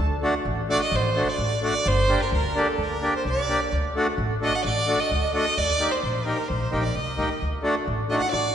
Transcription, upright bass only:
0, 0, Header, 1, 2, 480
1, 0, Start_track
1, 0, Tempo, 463320
1, 1926, Time_signature, 4, 2, 24, 8
1, 8856, End_track
2, 0, Start_track
2, 0, Title_t, "Upright bass"
2, 0, Program_c, 0, 32
2, 0, Note_on_c, 0, 38, 104
2, 279, Note_off_c, 0, 38, 0
2, 469, Note_on_c, 0, 33, 99
2, 761, Note_off_c, 0, 33, 0
2, 950, Note_on_c, 0, 33, 105
2, 1243, Note_off_c, 0, 33, 0
2, 1433, Note_on_c, 0, 33, 94
2, 1726, Note_off_c, 0, 33, 0
2, 1924, Note_on_c, 0, 31, 109
2, 2214, Note_off_c, 0, 31, 0
2, 2405, Note_on_c, 0, 38, 108
2, 2695, Note_off_c, 0, 38, 0
2, 2884, Note_on_c, 0, 38, 88
2, 3175, Note_off_c, 0, 38, 0
2, 3367, Note_on_c, 0, 36, 86
2, 3657, Note_off_c, 0, 36, 0
2, 3857, Note_on_c, 0, 38, 96
2, 4144, Note_off_c, 0, 38, 0
2, 4330, Note_on_c, 0, 33, 106
2, 4618, Note_off_c, 0, 33, 0
2, 4813, Note_on_c, 0, 33, 89
2, 5100, Note_off_c, 0, 33, 0
2, 5297, Note_on_c, 0, 38, 78
2, 5582, Note_off_c, 0, 38, 0
2, 5777, Note_on_c, 0, 39, 86
2, 6062, Note_off_c, 0, 39, 0
2, 6251, Note_on_c, 0, 34, 88
2, 6536, Note_off_c, 0, 34, 0
2, 6734, Note_on_c, 0, 34, 92
2, 6874, Note_off_c, 0, 34, 0
2, 6971, Note_on_c, 0, 34, 77
2, 7182, Note_off_c, 0, 34, 0
2, 7204, Note_on_c, 0, 36, 80
2, 7417, Note_off_c, 0, 36, 0
2, 7440, Note_on_c, 0, 38, 74
2, 7655, Note_off_c, 0, 38, 0
2, 7685, Note_on_c, 0, 38, 86
2, 7969, Note_off_c, 0, 38, 0
2, 8158, Note_on_c, 0, 33, 94
2, 8442, Note_off_c, 0, 33, 0
2, 8634, Note_on_c, 0, 33, 81
2, 8856, Note_off_c, 0, 33, 0
2, 8856, End_track
0, 0, End_of_file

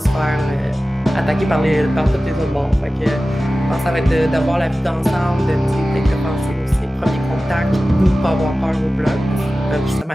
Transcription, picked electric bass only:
0, 0, Header, 1, 2, 480
1, 0, Start_track
1, 0, Tempo, 666667
1, 39, Time_signature, 6, 3, 24, 8
1, 7210, End_track
2, 0, Start_track
2, 0, Title_t, "Picked electric bass"
2, 0, Program_c, 0, 34
2, 41, Note_on_c, 0, 36, 92
2, 732, Note_off_c, 0, 36, 0
2, 760, Note_on_c, 0, 36, 89
2, 1452, Note_off_c, 0, 36, 0
2, 1486, Note_on_c, 0, 36, 88
2, 2174, Note_off_c, 0, 36, 0
2, 2202, Note_on_c, 0, 36, 88
2, 2892, Note_off_c, 0, 36, 0
2, 2924, Note_on_c, 0, 36, 91
2, 3613, Note_off_c, 0, 36, 0
2, 3642, Note_on_c, 0, 36, 94
2, 4331, Note_off_c, 0, 36, 0
2, 4361, Note_on_c, 0, 36, 85
2, 5050, Note_off_c, 0, 36, 0
2, 5082, Note_on_c, 0, 36, 92
2, 5771, Note_off_c, 0, 36, 0
2, 5804, Note_on_c, 0, 36, 98
2, 6492, Note_off_c, 0, 36, 0
2, 6525, Note_on_c, 0, 36, 95
2, 7210, Note_off_c, 0, 36, 0
2, 7210, End_track
0, 0, End_of_file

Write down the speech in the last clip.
se faire euh, attaquer par, les, par toutes les autres bords. Fait que, pense que ça va être d'avoir la vue d'ensemble, d'être offensif aussi, premier contact, nous de ne pas avoir peur au bloc parce qu'ils peuvent justement